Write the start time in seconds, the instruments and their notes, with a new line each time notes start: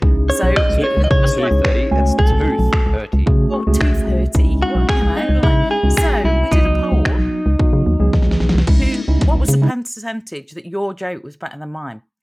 0.02 fm bass C#2, tine electric piano C#4 D#4 E4 G#4, kick
0.30 clean electric guitar C#5
0.43 fm bass B1
0.56 clean electric guitar D#5, finger snap, kick
0.70 fm bass C#2
0.84 clean electric guitar C#5
0.97 fm bass C#2
1.04 clean electric guitar D#5
1.10 fm bass C#3, tine electric piano C#4 D#4 E4 G#4, clean electric guitar C#5, kick
1.51 fm bass C#2, tine electric piano C#4 D#4 E4 G#4
1.65 finger snap, kick
1.91 fm bass C#2, tine electric piano A3 C#4 F#4 G#5
2.19 fm bass C#2, clean electric guitar A4, kick
2.59 fm bass B1
2.73 finger snap, kick
2.86 fm bass C#2
3.13 fm bass C#2
3.26 fm bass C#3, tine electric piano A3 C#4 F#4 G#4, kick
3.54 tine electric piano C#6
3.67 fm bass C#2, tine electric piano A3 C#4 F#4 G#4
3.81 fm bass C#2, tine electric piano E5, finger snap, kick
4.08 fm bass C2
4.35 fm bass C#2, tine electric piano G#3 C#4 D#4 E4, kick
4.63 clean electric guitar F#4
4.75 fm bass B1
4.89 clean electric guitar G#4, finger snap, kick
5.02 fm bass C#2
5.17 clean electric guitar D#4
5.29 fm bass C#2
5.43 fm bass C#3, tine electric piano G#3 C#4 D#4 E4, clean electric guitar E4, kick
5.71 clean electric guitar G#4
5.83 fm bass C#2, tine electric piano G#3 C#4 D#4 F#4
5.97 clean electric guitar G#4, finger snap, kick
6.24 fm bass C2, clean electric guitar E4
6.51 fm bass C#2, tine electric piano F#3 B3 D#4 F#4, clean electric guitar D#4, kick
6.92 fm bass C#2
7.05 finger snap, kick
7.19 fm bass B1
7.46 fm bass C#2
7.59 tine electric piano F#3 B3 D#4 F#4, kick
7.73 fm bass C#3
7.86 fm bass D#2
8.00 fm bass C#2, tine electric piano F#3 B3 D#4 G#4
8.13 kick, snare
8.22 snare
8.27 fm bass C#2
8.31 snare
8.40 fm bass B1, snare
8.49 snare
8.54 fm bass C2
8.58 snare
8.67 fm bass C#2, tine electric piano G#3 C#4 D#4 E4, kick, snare, closed hi-hat, crash
8.94 closed hi-hat
9.08 fm bass C#2, tine electric piano G#3 C#4 D#4 E4
9.21 kick, snare, closed hi-hat
9.35 fm bass C#2
9.48 fm bass C#3, closed hi-hat
9.62 tine electric piano G#3 C#4 D#4 E4